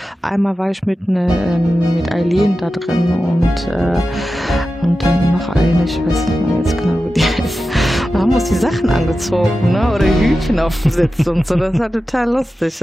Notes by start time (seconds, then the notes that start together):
1.27 D#2 D#3 A#3 D#4 D#5 F#5, taiko
1.45 D#2 A#3 D#5 F#5
1.64 D#2 A#3 A#4 D#5
1.81 D#2 A#3 D#5 F#5
2.00 D#2 A#3 D#5 F#5
2.17 D#2 A#3 A#4 D#5
2.35 D#2 A#3 F#4 D#5 F#5
2.89 D#2 A#3 D#5 F#5
3.06 D#2 A#3 D#5 F#5
3.23 D#2 A#3 A#4 D#5
3.41 C#2 C#4 G#4 F5 G#5, taiko
3.60 C#2 C#4 F5 G#5
3.78 C#2 C#4 C#5 F5
3.94 C#2 C#4 F5 G#5, taiko
4.12 C#2 C#4 F5 G#5
4.30 C#2 C#4 C#5 F5
4.47 C#2 C#4 F5 G#5, taiko
4.52 C#4
5.01 C#2 C#4 F5 G#5, taiko
5.20 C#2 C#4 F5 G#5
5.37 C#2 C#4 C#5 F5
5.54 D#2 D#3 A#3 D#4 D#5 F#5, taiko
5.73 D#2 A#3 D#5 F#5
5.91 D#2 A#3 A#4 D#5
6.09 D#2 A#3 D#5 F#5, taiko
6.28 D#2 A#3 D#5 F#5
6.47 D#2 A#3 A#4 D#5
6.65 D#2 A#3 G#4 D#5 F#5, taiko
7.21 D#2 A#3 D#5 F#5, taiko
7.38 D#2 A#3 F#4 D#5 F#5
7.57 D#2 A#3 A#4 D#5
7.75 F1 F2 G#3 F4 C5 F5, taiko
7.93 F2 G#3 C5 F5, taiko low
8.12 F1 F2 G#3 G#4 C5, taiko low
8.30 F2 G#3 C5 F5, taiko
8.49 F1 F2 G#3 C5 F5, taiko low
8.68 F2 G#3 G#4 C5
8.87 F1 F2 G#3 C5 F5, taiko
9.06 taiko low
9.25 G#2
9.43 G#3 C5 F5, taiko mid
9.63 F1 C3 G#3 C5 F5, taiko mid
9.82 G#3 G#4 C5, taiko low
10.00 D#2 D#3 D#4 F#4 D#5 F#5, concert bass drum, taiko, crash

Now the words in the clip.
Einmal war ich mit ne, mit Eileen da drin und äh, und dann noch eine, ich weiß nicht mal jetzt genau, wie die heißt. Wir haben uns die Sachen angezogen, ne? Oder Hütchen aufgesetzt und so. Das war total lustig.